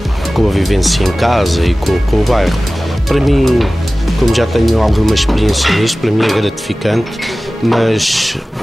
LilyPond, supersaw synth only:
\new Staff \with { instrumentName = "Supersaw synth" } { \time 4/4 \key cis \dorian \tempo 4 = 149 << { <cis e gis e'>1~ | <cis e gis e'>1~ | <cis e gis e'>1~ | <cis e gis e'>1 |
<dis gis ais ais'>1 | } \\ { dis'1~ | dis'1 | cis'1~ | cis'1 |
gis'1 | } >> }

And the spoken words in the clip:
com a vivência em casa e com, com o bairro. Para mim, como já tenho alguma experiência nisto, para mim é gratificante, mas